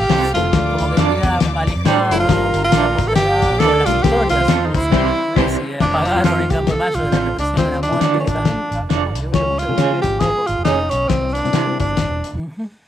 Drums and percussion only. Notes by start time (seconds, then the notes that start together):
0.10 snare, closed hi-hat
0.35 closed hi-hat
0.53 kick, snare, closed hi-hat
0.79 closed hi-hat
0.97 snare, closed hi-hat
1.23 kick, closed hi-hat
1.40 snare, closed hi-hat
1.67 kick, closed hi-hat
1.85 snare, closed hi-hat
2.11 closed hi-hat
2.29 kick, snare, closed hi-hat
2.54 closed hi-hat
2.72 snare, closed hi-hat
2.98 kick, closed hi-hat
3.16 snare, closed hi-hat
3.42 kick, closed hi-hat
3.60 snare, closed hi-hat
3.86 closed hi-hat
4.04 kick, snare, closed hi-hat
4.29 closed hi-hat
4.41 snare
4.48 snare, closed hi-hat
4.74 kick, closed hi-hat
4.92 kick, snare, crash
5.36 kick, snare, crash
5.80 kick, snare, crash
6.05 closed hi-hat
6.24 snare, closed hi-hat
6.50 kick, closed hi-hat
6.67 kick, snare, closed hi-hat
6.94 closed hi-hat
7.12 snare, closed hi-hat
7.39 closed hi-hat
7.57 kick, snare, closed hi-hat
7.83 closed hi-hat
7.92 closed hi-hat
8.01 snare, closed hi-hat
8.27 kick, closed hi-hat
8.45 kick, snare, closed hi-hat
8.72 closed hi-hat
8.90 snare, closed hi-hat
9.15 closed hi-hat
9.34 kick, snare, closed hi-hat
9.59 closed hi-hat
9.78 snare, closed hi-hat
10.03 kick, closed hi-hat
10.20 kick, snare, closed hi-hat
10.47 closed hi-hat
10.65 snare, closed hi-hat
10.91 closed hi-hat
11.10 kick, snare, closed hi-hat
11.35 closed hi-hat
11.45 closed hi-hat
11.53 snare, closed hi-hat
11.80 kick, closed hi-hat
11.97 kick, snare, closed hi-hat
12.24 closed hi-hat